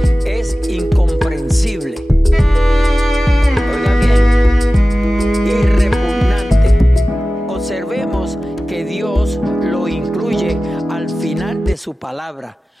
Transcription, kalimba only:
X:1
M:4/4
L:1/16
Q:"Swing 16ths" 1/4=102
K:none
V:1 name="Kalimba"
z4 E ^G z B E z4 z E G | z B E z4 z E ^G z B E z3 | z2 E ^G z B E z3 B, z e G z e | E ^G z B E z4 z E G z B E z |
z4 E ^G z B E z4 z E G |]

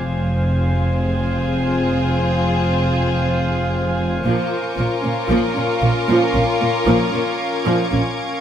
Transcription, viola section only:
X:1
M:4/4
L:1/16
Q:1/4=57
K:F
V:1 name="Viola section"
C16 | F, z B, _D F, D B, F, D B, F, D z F, D z |]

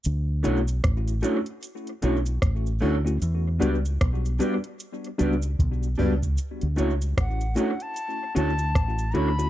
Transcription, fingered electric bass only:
X:1
M:4/4
L:1/16
Q:"Swing 16ths" 1/4=76
K:D
V:1 name="Fingered electric bass" clef=bass
D,,2 B,,,2 A,,,2 z4 B,,,2 A,,,2 D,,2 | E,,2 C,,2 B,,,2 z4 C,,2 B,,,2 C,,2 | z D,, C,,2 A,,,2 z4 D,,2 A,,,2 D,,2 |]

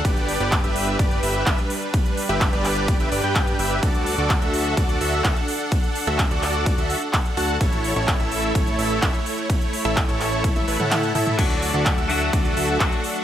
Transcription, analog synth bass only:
X:1
M:4/4
L:1/16
Q:1/4=127
K:D
V:1 name="Analog synth bass" clef=bass
G,,,3 G,,,2 G,,,3 G,,,2 G,,,2 G,,, z3 | z3 G,,,2 G,,,4 G,,, G,,, G,,3 G,,,2 | D,,3 D,,2 D,,3 D,,2 D,,2 D,, z3 | z3 D,,2 D,,4 D,, z4 D,,2 |
A,,,3 A,,,2 A,,,3 A,,,2 A,,,2 A,,, z3 | z3 A,,,2 A,,,4 A,,, A,,, A,,3 A,,2 | D,,3 D,,2 D,,3 D,,2 D,,2 D,, z3 |]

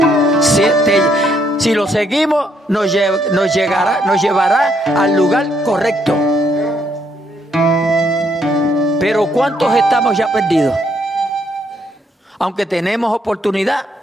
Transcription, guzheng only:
X:1
M:4/4
L:1/8
Q:1/4=100
K:none
V:1 name="Guzheng" clef=bass
D, A, D E A4 | z4 G,4 | D,4 D,4- | D, E,3 D,4 |
G,6 z2 |]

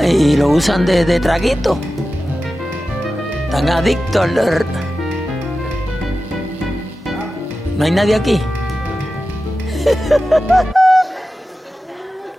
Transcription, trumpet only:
X:1
M:4/4
L:1/8
Q:1/4=201
K:Cm
V:1 name="Trumpet"
A B2 G B B2 =B- | =B z6 z | B c2 d e e2 d | =e2 c3 G2 G- |
G B2 A F c2 =B | =B z B z B z2 B | z4 A2 G2 | G6- G z |
z2 =A _A ^F3 d |]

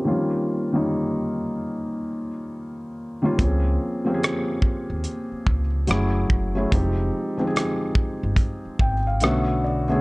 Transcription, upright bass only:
X:1
M:4/4
L:1/16
Q:"Swing 16ths" 1/4=72
K:Ebmix
V:1 name="Upright bass" clef=bass
z16 | D,,2 z4 z E,, z2 D,,2 _G,,,2 G,,,2 | F,,,2 z4 z G,,, z2 A,,,2 =B,,,4 |]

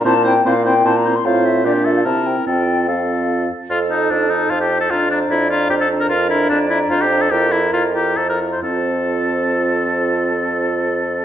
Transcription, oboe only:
X:1
M:3/4
L:1/16
Q:1/4=147
K:F
V:1 name="Oboe"
c2 c2 c2 c2 c2 c2 | c4 G2 A2 B4 | A4 A6 z2 | F2 _E2 D2 E2 F G2 A |
F2 D2 E2 F2 G A2 B | F2 E2 D2 E2 F G2 A | G2 E2 F2 G2 A B2 c | A12- |
A12 |]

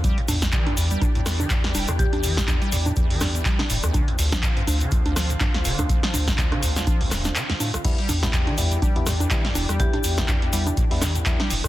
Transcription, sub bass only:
X:1
M:4/4
L:1/16
Q:"Swing 16ths" 1/4=123
K:Ephr
V:1 name="Sub bass" clef=bass
E,, z E,,2 z2 E,,2 z E,, E,,2 z2 E,,, E,,- | E,, z E,,2 z2 E,,2 z E,, E,,2 z2 E,,, D,,- | D,, z D,,2 z2 D,,2 z D,, D,,2 z2 D,,, D,,- | D,, z D,,2 z2 D,,2 z D,, D,,,2 z4 |
z2 E,,2 z2 E,,2 z E,, E,,2 z2 E,,, E,,- | E,, z E,,2 z2 E,,2 z E,, E,,2 z2 E,,, D,, |]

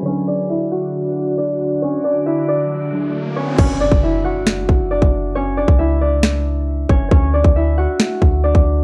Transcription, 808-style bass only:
X:1
M:4/4
L:1/16
Q:1/4=136
K:Dlyd
V:1 name="808-style bass" clef=bass
z16 | z16 | F,,,3 F,,,6- F,,, F,,,3 F,,,3- | F,,,3 C,,8- C,,3 F,,,2 |
D,,3 D,,4 z3 D,,3 D,,3 |]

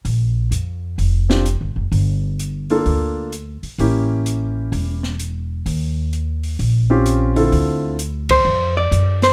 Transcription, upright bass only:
X:1
M:4/4
L:1/8
Q:"Swing" 1/4=128
K:Dm
V:1 name="Upright bass" clef=bass
B,,,2 F,,2 F,,,2- (3F,,, G,,, F,,, | G,,,4 D,,3 z | A,,,4 E,,,4 | _E,,4 B,,,4 |
D,,4 F,,2 ^F,,2 |]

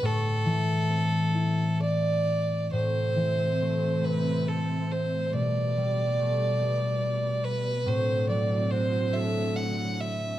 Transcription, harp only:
X:1
M:3/4
L:1/8
Q:1/4=69
K:Ador
V:1 name="Harp" clef=bass
A,, E, C E3 | A,, E, A, C3 | B,, G, A, B,3 | A,, F, F A3 |]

